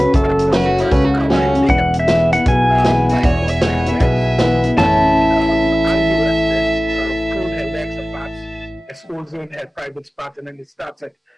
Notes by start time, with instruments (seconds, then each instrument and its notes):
Already playing: steel-string acoustic guitar C#3, pedal steel guitar B4
0.00 steel-string acoustic guitar C#4 F#4, closed hi-hat
0.13 fingered electric bass F#1, steel-string acoustic guitar F#2, upright piano F#4 A4 E5, pedal steel guitar A4, kick, closed hi-hat
0.39 closed hi-hat
0.52 steel-string acoustic guitar F#3 A3 C#4 F#4, upright piano F#4 A4 C#5, fiddle B4, snare, closed hi-hat
0.66 fiddle F#4
0.78 fiddle E4, closed hi-hat
0.91 fingered electric bass C#2, steel-string acoustic guitar C#3, upright piano F#4 A4 C#5, fiddle B4, kick, closed hi-hat
1.05 fiddle F#4
1.18 fiddle E4
1.29 steel-string acoustic guitar F#3 A3 C#4 F#4, fiddle C#4, upright piano F#4 A4 C#5, snare, closed hi-hat
1.54 steel-string acoustic guitar C#4 F#4, closed hi-hat
1.68 fingered electric bass E1, steel-string acoustic guitar E2, upright piano E4 G#4 B4, pedal steel guitar F#5, kick, closed hi-hat
1.94 closed hi-hat
2.00 pedal steel guitar E5
2.07 steel-string acoustic guitar E3 G#3 B3 E4, upright piano E4 G#4 B4, snare, closed hi-hat
2.33 steel-string acoustic guitar B3 E4, pedal steel guitar F#5, closed hi-hat
2.46 fingered electric bass B1, steel-string acoustic guitar B2, upright piano E4 G#4 B4, pedal steel guitar G#5, kick, closed hi-hat
2.85 steel-string acoustic guitar E3 G#3 B3 E4, upright piano E4 G#4 B4, snare, closed hi-hat
3.09 steel-string acoustic guitar B3 E4, fiddle F#4, closed hi-hat
3.23 fingered electric bass E1, steel-string acoustic guitar E2, upright piano E4 G#4 D5, fiddle C#5, kick, closed hi-hat
3.48 fiddle E5, closed hi-hat
3.61 steel-string acoustic guitar E3 G#3 B3 E4, upright piano E4 G#4 B4, fiddle C#5, snare, closed hi-hat
3.86 steel-string acoustic guitar B3 E4, fiddle E5, closed hi-hat
4.00 fingered electric bass B1, steel-string acoustic guitar B2, upright piano E4 G#4 B4, fiddle E5, kick, closed hi-hat
4.38 steel-string acoustic guitar E3 G#3 B3 E4, upright piano E4 G#4 B4, snare, closed hi-hat
4.63 steel-string acoustic guitar B3 E4, closed hi-hat
4.77 fingered electric bass A1, steel-string acoustic guitar A2 E3 A3 C#4 E4, upright piano E4 A4, fiddle E5, pedal steel guitar A5, snare, floor tom
4.81 upright piano C#5